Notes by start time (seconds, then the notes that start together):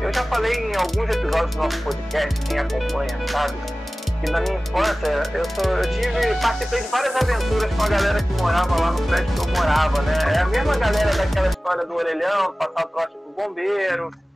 Already playing: A1 D3 F#3 B3 E4
0.15 clap, closed hi-hat
0.35 closed hi-hat
0.54 closed hi-hat
0.74 closed hi-hat
0.79 closed hi-hat
0.85 closed hi-hat
0.89 closed hi-hat
0.93 A1 F#3 A3 C#4 E4, closed hi-hat
1.13 B4, closed hi-hat
1.24 A4
1.33 closed hi-hat
1.52 closed hi-hat
1.63 E4
1.72 E4, clap, closed hi-hat
1.91 closed hi-hat
2.11 closed hi-hat
2.31 A1 B3 D4, closed hi-hat
2.36 closed hi-hat
2.41 closed hi-hat
2.46 closed hi-hat
2.50 E4, closed hi-hat
2.70 A4, closed hi-hat
2.80 B4
2.89 closed hi-hat
3.09 closed hi-hat
3.20 B4
3.28 B4, clap, closed hi-hat
3.48 closed hi-hat
3.68 closed hi-hat
3.87 closed hi-hat
3.93 closed hi-hat
3.98 closed hi-hat
4.03 closed hi-hat
4.07 A1 F#3 A3 E4, closed hi-hat, riser
4.27 B4, closed hi-hat
4.37 A4
4.46 closed hi-hat
4.66 closed hi-hat
4.77 E4
4.86 E4, clap, closed hi-hat
5.05 closed hi-hat
5.25 closed hi-hat
5.44 closed hi-hat
5.50 closed hi-hat
5.55 closed hi-hat
5.59 closed hi-hat
5.64 A1 D3 B3 A4, closed hi-hat
5.84 B4, closed hi-hat
6.03 closed hi-hat
6.14 E5
6.23 F#5, closed hi-hat
6.42 clap, closed hi-hat
6.62 closed hi-hat
7.21 A1 F#3 A3 C#4 E4 A4, kick, closed hi-hat, crash
7.32 high woodblock
7.40 B4, closed hi-hat
7.51 A1 F#3 A3 C#4 E4 F#4 A4
7.60 closed hi-hat
7.71 A1 F#3 A3 C#4 E4 B4
7.80 closed hi-hat, open hi-hat
7.86 E4, closed hi-hat
7.90 A1 F#3 A3 C#4 E4 A4
7.99 A1 F#3 A3 C#4 E4 A4, clap, closed hi-hat
8.10 A1 F#3 A3 C#4 E4 A4
8.19 kick, closed hi-hat
8.30 A2 F#3 A3 C#4 E4 A4
8.39 closed hi-hat
8.49 A1 F#3 A3 C#4 E4 A4, high woodblock
8.58 B3 D4, closed hi-hat, high woodblock
8.64 closed hi-hat
8.69 A1 F#3 B3 C#4 D4 G#4
8.78 A1 F#3 B3 C#4 D4 E4 A4, closed hi-hat
8.88 high woodblock
8.97 A4, closed hi-hat
9.08 A1 F#3 B3 C#4 D4 G#4 B4
9.17 closed hi-hat
9.28 A1 F#3 B3 C#4 D4 B4
9.37 kick, closed hi-hat, open hi-hat
9.43 closed hi-hat
9.47 A1 F#3 B3 C#4 D4 A4 B4
9.56 A1 F#3 B3 C#4 D4 A4 B4, clap, closed hi-hat
9.67 A1 F#3 B3 C#4 D4 A4
9.76 kick, closed hi-hat
9.86 A1 F#3 B3 C#4 D4 A4
9.95 closed hi-hat
10.06 A1 F#3 B3 C#4 D4 A4
10.15 closed hi-hat
10.20 closed hi-hat
10.26 A2 F#3 B3 C#4 D4 G#4, high woodblock
10.35 A1 F#3 A3 C#4 E4 A4, kick, closed hi-hat
10.45 high woodblock
10.54 B4, closed hi-hat
10.65 A1 F#3 A3 C#4 E4 F#4 A4
10.74 closed hi-hat
10.84 A1 F#3 A3 C#4 E4 B4
10.93 closed hi-hat, open hi-hat
11.00 closed hi-hat
11.04 A1 F#3 A3 C#4 E4 A4
11.13 A1 F#3 A3 C#4 E4 A4, clap, closed hi-hat
11.24 A1 F#3 A3 C#4 E4 A4
11.33 kick, closed hi-hat
11.43 A1 F#3 A3 C#4 E4 A4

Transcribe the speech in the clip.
Eu já falei em alguns episódios do nosso podcast, quem acompanha sabe. E na minha infância, eu sou, eu tive, participei de várias aventuras com a galera que morava lá no prédio que eu morava, né? É a mesma galera daquela história do orelhão, passar o trote pro bombeiro.